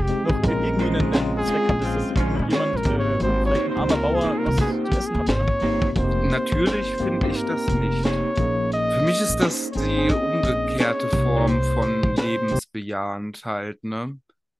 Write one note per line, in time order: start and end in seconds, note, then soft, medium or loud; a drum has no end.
0.00 0.09 G#3 medium
0.00 0.09 C4 medium
0.00 0.10 D#4 medium
0.00 0.26 G4 medium
0.00 0.46 G#4 medium
0.07 0.39 G#3 medium
0.07 0.39 C4 medium
0.07 0.39 D#4 medium
0.07 0.40 G4 medium
0.07 closed hi-hat medium
0.25 0.46 G#4 medium
0.29 0.42 G#1 medium
0.29 kick loud
0.43 1.44 A#1 loud
0.43 1.03 G#3 medium
0.43 1.03 C4 medium
0.43 1.03 C#4 medium
0.43 1.04 F4 medium
0.43 kick loud
0.43 closed hi-hat medium
0.48 0.89 A#4 loud
0.78 1.44 C#3 medium
0.78 1.44 G#3 medium
0.78 1.11 G#3 medium
0.78 1.11 C#4 medium
0.78 1.43 D#4 medium
0.78 1.12 F4 medium
0.78 1.12 C5 loud
0.78 closed hi-hat medium
1.00 kick loud
1.12 2.26 G#3 medium
1.12 2.26 C4 medium
1.12 2.27 C#4 medium
1.12 2.27 F4 loud
1.12 muted clean electric guitar stroke soft
1.12 snare loud
1.12 closed hi-hat medium
1.38 2.02 G#4 loud
1.46 1.72 G#3 medium
1.46 1.72 C#4 medium
1.46 1.72 F4 medium
1.46 1.72 C5 medium
1.46 muted upright bass stroke medium
1.46 closed hi-hat medium
1.69 2.01 A#1 medium
1.69 kick loud
1.82 2.10 C#3 medium
1.82 2.10 C4 medium
1.82 2.10 F4 loud
1.82 closed hi-hat medium
2.16 2.36 A#1 medium
2.16 2.44 G#2 medium
2.16 2.44 F3 medium
2.16 2.37 G#3 medium
2.16 2.44 C#4 medium
2.16 2.37 C#4 medium
2.16 2.37 F4 medium
2.16 2.37 C5 medium
2.16 kick medium
2.16 closed hi-hat medium
2.39 2.50 A#2 loud
2.50 2.75 G#3 medium
2.50 2.76 C#4 medium
2.50 2.76 F4 medium
2.50 2.76 C5 loud
2.50 2.78 C#5 loud
2.50 snare medium
2.50 closed hi-hat medium
2.73 2.85 A#1 medium
2.73 2.98 A#4 loud
2.83 3.17 G#1 loud
2.83 3.73 A#3 medium
2.83 3.73 C4 medium
2.83 3.73 D#4 medium
2.83 3.74 G4 medium
2.83 kick loud
2.83 closed hi-hat medium
2.99 3.20 C#5 loud
3.20 3.51 G#1 loud
3.20 3.43 C5 loud
3.20 closed hi-hat medium
3.46 3.66 C#5 loud
3.55 3.87 A#3 medium
3.55 3.88 D#4 medium
3.55 3.88 G4 medium
3.55 3.88 C5 loud
3.55 closed hi-hat medium
3.70 3.94 C5 medium
3.77 4.20 C#2 medium
3.88 5.02 A#3 medium
3.88 5.03 C4 medium
3.88 5.03 D#4 medium
3.88 5.03 F4 medium
3.88 4.16 A#4 loud
3.88 muted clean electric guitar stroke soft
3.88 snare loud
3.88 closed hi-hat medium
4.15 4.40 G#4 medium
4.21 4.48 A#3 medium
4.21 4.48 D#4 medium
4.21 4.48 G4 medium
4.21 4.49 C5 loud
4.21 muted upright bass stroke soft
4.21 closed hi-hat medium
4.38 4.60 A#4 loud
4.46 4.57 C2 loud
4.57 4.83 A#3 medium
4.57 4.83 D#4 medium
4.57 4.83 G4 medium
4.57 4.71 G#4 medium
4.57 4.84 C5 loud
4.57 kick loud
4.57 closed hi-hat medium
4.84 5.08 G4 medium
4.92 muted upright bass stroke soft
4.92 kick medium
4.92 closed hi-hat medium
5.07 5.28 G#4 medium
5.15 5.26 D#2 loud
5.26 5.47 G#1 medium
5.26 5.93 C#5 loud
5.26 muted clean electric guitar stroke soft
5.26 snare loud
5.26 closed hi-hat medium
5.48 kick medium
5.60 5.93 G1 medium
5.60 5.91 A#3 medium
5.60 5.86 A#3 medium
5.60 5.91 C4 medium
5.60 5.86 D#4 medium
5.60 5.92 D#4 medium
5.60 5.87 G4 medium
5.60 5.92 G4 medium
5.60 5.87 C5 loud
5.60 open hi-hat soft
5.82 kick medium
5.96 6.27 F1 loud
5.96 6.83 A#3 medium
5.96 6.84 C4 medium
5.96 6.84 D#4 medium
5.96 6.05 F#4 medium
5.96 6.62 C5 loud
5.96 kick loud
5.96 closed hi-hat medium
6.04 6.87 G4 medium
6.31 closed hi-hat soft
6.52 6.96 G1 medium
6.52 kick medium
6.66 7.26 C5 medium
6.66 snare loud
6.66 closed hi-hat medium
6.98 7.31 G1 medium
6.98 7.17 A#3 medium
6.98 7.17 C4 medium
6.98 7.18 D#4 medium
6.98 closed hi-hat medium
7.02 7.18 G4 medium
7.21 8.31 A#3 medium
7.21 7.35 A#3 soft
7.21 8.31 C4 medium
7.21 8.31 D#4 medium
7.21 7.35 D#4 medium
7.21 8.32 G4 medium
7.21 7.34 G4 medium
7.21 7.34 C5 medium
7.21 kick medium
7.31 7.38 C5 medium
7.31 closed hi-hat medium
7.36 8.06 A#4 medium
7.68 8.20 F1 medium
7.68 kick medium
7.68 closed hi-hat medium
8.03 8.28 A#3 medium
8.03 8.29 D#4 medium
8.03 8.29 G4 medium
8.03 8.29 C5 medium
8.03 8.73 C#5 loud
8.03 snare medium
8.03 closed hi-hat medium
8.35 9.03 A#1 medium
8.35 9.51 A#3 medium
8.35 9.51 C#4 medium
8.35 9.52 D#4 medium
8.35 kick medium
8.35 closed hi-hat medium
8.40 9.52 G#4 medium
8.72 9.47 D#5 loud
8.72 closed hi-hat medium
9.07 closed hi-hat medium
9.29 9.40 A#1 medium
9.41 9.66 C#4 medium
9.41 9.66 D#4 medium
9.41 9.66 G#4 medium
9.41 9.66 C5 medium
9.41 snare loud
9.41 closed hi-hat medium
9.72 10.07 G#1 medium
9.72 9.93 C4 medium
9.72 9.93 C#4 medium
9.72 10.12 C5 loud
9.72 9.77 C#5 medium
9.72 closed hi-hat medium
9.76 9.93 D#4 medium
9.76 9.94 G#4 medium
9.96 11.06 C4 medium
9.96 11.06 C#4 medium
9.96 11.07 D#4 medium
9.96 11.07 G#4 medium
10.09 10.79 D#5 loud
10.09 kick medium
10.09 closed hi-hat medium
10.43 10.75 A#1 medium
10.43 kick medium
10.43 closed hi-hat medium
10.78 11.50 C#5 medium
10.78 snare loud
10.78 closed hi-hat medium
11.10 11.78 C2 medium
11.10 12.27 C3 medium
11.10 12.26 A#3 medium
11.10 12.27 D#4 medium
11.10 kick loud
11.10 closed hi-hat medium
11.14 12.27 G4 medium
11.37 11.48 A#3 soft
11.37 11.48 D#4 medium
11.37 11.48 G4 medium
11.37 11.48 C5 medium
11.47 12.17 C5 loud
11.47 closed hi-hat medium
11.82 closed hi-hat medium
12.03 12.16 A#1 medium
12.03 kick medium
12.16 12.59 C5 loud
12.16 snare loud
12.16 closed hi-hat medium
12.48 12.59 C2 medium
12.48 12.59 A#3 medium
12.48 12.59 C4 medium
12.48 12.59 D#4 medium
12.48 closed hi-hat medium
12.52 12.59 G4 medium